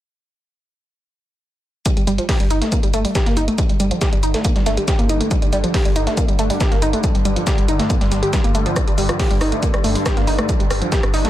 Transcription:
1.85 G2 D3 G3, kick, closed hi-hat, shaker
1.97 G1 G3, closed hi-hat
2.07 G1 G3, closed hi-hat, shaker
2.18 F3, closed hi-hat
2.29 G4, kick, snare, closed hi-hat, open hi-hat
2.40 G1 G3, closed hi-hat
2.50 G1 D#4, closed hi-hat, shaker
2.62 A3, snare, closed hi-hat
2.72 A#3, kick, closed hi-hat, shaker
2.83 G1 G3, closed hi-hat
2.94 G1 A3, closed hi-hat, shaker
3.05 G3, closed hi-hat
3.15 G4, kick, snare, closed hi-hat, shaker
3.26 G1 A#3, snare, closed hi-hat
3.37 G1 D#4, closed hi-hat, shaker
3.48 A3, closed hi-hat
3.58 G3, kick, closed hi-hat, shaker
3.69 G1 G3, closed hi-hat
3.80 G1 G3, closed hi-hat, shaker
3.91 F3, closed hi-hat
4.01 G4, kick, snare, closed hi-hat, shaker
4.13 G1 G3, closed hi-hat
4.23 G1 D#4, closed hi-hat, shaker
4.34 A3, snare, closed hi-hat
4.45 A#3, kick, closed hi-hat, shaker
4.56 G1 G3, snare, closed hi-hat
4.66 G1 A3, snare, closed hi-hat, shaker
4.77 G3, closed hi-hat
4.88 G4, kick, snare, closed hi-hat, shaker
4.99 G1 A#3, closed hi-hat
5.09 G1 D#4, closed hi-hat, shaker
5.21 A3, closed hi-hat
5.31 G3, kick, closed hi-hat, shaker
5.42 G1 G3, closed hi-hat
5.53 G1 G3, closed hi-hat, shaker
5.64 F3, closed hi-hat
5.74 G4, kick, snare, closed hi-hat, open hi-hat
5.85 G1 G3, closed hi-hat
5.96 G1 D#4, closed hi-hat, shaker
6.07 A3, snare, closed hi-hat
6.17 A#3, kick, closed hi-hat, shaker
6.28 G1 G3, closed hi-hat
6.39 G1 A3, closed hi-hat, shaker
6.50 G3, closed hi-hat
6.61 G4, kick, snare, closed hi-hat, shaker
6.72 G1 A#3, snare, closed hi-hat
6.82 G1 D#4, closed hi-hat, shaker
6.93 A3, closed hi-hat
7.04 G3, kick, closed hi-hat, shaker
7.15 G1 G3, closed hi-hat
7.25 G1 G3, closed hi-hat, shaker
7.36 F3, closed hi-hat
7.47 G4, kick, snare, closed hi-hat, shaker
7.58 G1 G3, closed hi-hat
7.68 G1 D#4, closed hi-hat, shaker
7.79 A3, snare, closed hi-hat
7.90 A#3, kick, closed hi-hat, shaker
8.01 G1 G3, snare, closed hi-hat
8.11 G1 G3, snare, closed hi-hat, shaker
8.23 G4, closed hi-hat
8.33 G3, kick, snare, closed hi-hat, shaker
8.44 G1 A#3, closed hi-hat
8.55 G1 A3, closed hi-hat, shaker
8.66 F3, closed hi-hat
8.76 G3, kick, cross-stick, closed hi-hat, shaker
8.87 G1 G3, closed hi-hat
8.98 G1 G3, open hi-hat, shaker
9.09 F3, cross-stick, closed hi-hat
9.19 G4, kick, snare, closed hi-hat, open hi-hat
9.31 G1 G3, closed hi-hat
9.41 G1 D#4, cross-stick, open hi-hat, shaker
9.52 A3, closed hi-hat
9.63 A#3, kick, closed hi-hat, shaker
9.74 G1 G3, cross-stick, closed hi-hat
9.84 G1 A3, open hi-hat, shaker
9.95 G3, closed hi-hat
10.06 G4, kick, cross-stick, snare, closed hi-hat, shaker
10.17 G1 A#3, snare, closed hi-hat
10.27 G1 D#4, open hi-hat, shaker
10.38 A3, cross-stick, closed hi-hat
10.49 G3, kick, closed hi-hat, shaker
10.60 G1 G3, closed hi-hat
10.70 G1 G3, cross-stick, open hi-hat, shaker
10.82 F3, closed hi-hat
10.92 G4, kick, snare, closed hi-hat, shaker
11.03 G1 G3, cross-stick, closed hi-hat
11.14 G1 D#4, open hi-hat, shaker
11.25 A3, snare, closed hi-hat

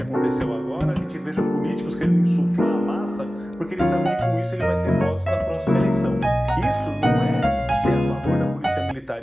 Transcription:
0.00 C3
0.13 C4 D4 F#4 A4 A#4
0.41 D3
0.80 D#3
0.96 F#3
1.37 D3 G3 A#3 D4 F4 A4
2.03 F3
2.59 G#3 B3 D4 F4 A#4
3.78 D#2 D#3 F#3 C#4 F4 C#5 F5
4.05 D#5 F#5, muted upright bass stroke
4.19 A#2 C#5 F5
4.60 F2 A#4 D#5
4.87 C#3 F#3 A#3 E4
5.00 F#2 A#4 C#5
5.26 C#5 E5
5.40 D#2
5.67 C#3 F#3 A#3 E4
5.80 C#2
6.21 B1 D#5 G#5
6.48 F#5 A#5
6.62 G#1 D#5 G#5
7.02 A#1 C#3 A#3 B3 D#4 D#5 F#5
7.43 C#2 C#5 F5
7.57 B1
7.69 G#1 F5 G#5
7.83 D#2 C#3 G#3 B3 F4
8.23 F2 C#3 G#3 B3 D#4
8.50 muted upright bass stroke
8.64 F#2 D#5 F#5

